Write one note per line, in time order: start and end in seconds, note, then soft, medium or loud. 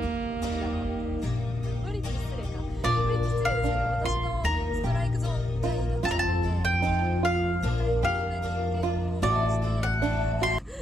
0.00 1.20 D#2 medium
0.00 2.00 A#3 medium
0.00 0.42 D#4 soft
0.00 0.42 G4 soft
0.04 0.41 A#3 soft
0.42 1.23 D#3 medium
0.42 1.21 G3 medium
0.42 1.21 A#3 medium
0.42 1.22 D#4 medium
0.42 1.23 G4 medium
1.22 2.80 A#1 medium
1.22 1.63 G3 medium
1.22 1.63 A#3 medium
1.22 1.63 D#4 medium
1.22 1.62 G4 medium
1.63 2.04 A#3 soft
1.63 2.04 D#4 soft
1.63 2.03 G4 medium
2.03 2.44 D#3 medium
2.03 2.44 G3 medium
2.03 2.44 A#3 medium
2.03 2.43 D#4 medium
2.03 2.42 G4 medium
2.43 2.83 A#3 soft
2.43 2.84 D#4 soft
2.43 2.83 G4 medium
2.84 4.40 A#1 medium
2.84 3.24 A#2 medium
2.84 3.24 D3 medium
2.84 3.24 F3 medium
2.84 3.24 A#3 medium
2.84 3.23 D4 medium
2.84 3.62 F4 medium
2.84 3.22 A#4 medium
2.84 3.46 D5 medium
3.23 3.62 F3 soft
3.23 3.63 A#3 soft
3.23 3.64 D4 medium
3.23 3.63 A#4 medium
3.45 4.05 F5 loud
3.64 4.44 F3 medium
3.64 4.43 A#3 medium
3.64 4.03 D4 medium
3.64 4.44 D4 medium
3.64 4.43 A#4 medium
4.04 4.82 F4 medium
4.04 4.42 C6 medium
4.44 4.82 D#2 medium
4.44 4.84 D#3 medium
4.44 4.84 G3 medium
4.44 4.84 A#3 medium
4.44 4.84 D#4 medium
4.44 4.83 A#4 medium
4.44 6.05 A#5 medium
4.84 5.99 A#1 medium
4.84 5.22 A#3 soft
4.84 5.23 D#4 soft
4.84 5.62 G4 medium
4.84 5.24 A#4 medium
5.23 5.63 G3 medium
5.23 5.63 A#3 medium
5.23 5.63 D#4 medium
5.23 5.62 A#4 medium
5.63 6.03 A#3 medium
5.63 6.03 D#4 medium
5.63 6.02 F4 medium
5.63 6.03 A#4 medium
6.03 7.59 F2 loud
6.03 6.43 F3 medium
6.03 6.43 C4 medium
6.03 6.81 F4 medium
6.03 6.43 F4 medium
6.03 6.42 A4 medium
6.03 6.10 A5 medium
6.11 6.18 A#5 medium
6.19 6.64 A5 medium
6.43 6.82 C4 soft
6.43 6.83 F4 soft
6.43 6.83 A4 medium
6.65 7.24 G5 medium
6.82 7.62 F3 medium
6.82 7.63 C4 medium
6.82 7.22 D#4 medium
6.82 7.63 F4 medium
6.82 7.63 A4 medium
7.23 8.01 F4 medium
7.23 8.03 F5 medium
7.63 8.01 A#1 medium
7.63 8.02 A#2 medium
7.63 8.02 D3 medium
7.63 8.03 F3 medium
7.63 8.02 A#3 medium
7.63 8.01 D4 medium
7.63 8.01 A#4 medium
8.02 9.18 F2 medium
8.02 8.41 F3 soft
8.02 8.41 A#3 soft
8.02 8.42 D4 soft
8.02 8.81 G4 medium
8.02 8.42 A#4 soft
8.02 8.79 F5 medium
8.42 8.82 F3 medium
8.42 8.82 A#3 medium
8.42 8.82 D4 medium
8.42 8.81 A#4 medium
8.82 9.22 F3 soft
8.82 9.22 A#3 soft
8.82 9.22 D4 medium
8.82 9.22 F4 medium
8.82 9.22 A#4 soft
9.22 10.59 A1 loud
9.22 9.62 A2 medium
9.22 9.62 D3 medium
9.22 9.62 A3 medium
9.22 9.62 C4 medium
9.22 10.00 F#4 medium
9.22 9.62 F#4 medium
9.22 9.61 A4 medium
9.22 9.84 D5 medium
9.62 10.01 A3 soft
9.62 10.01 C4 medium
9.62 10.02 F#4 soft
9.62 10.02 A4 medium
9.83 10.43 F#5 medium
10.02 10.59 A3 medium
10.02 10.59 C4 medium
10.02 10.41 D4 medium
10.02 10.59 F#4 medium
10.02 10.59 A4 medium
10.41 10.59 F#4 medium
10.41 10.59 C6 loud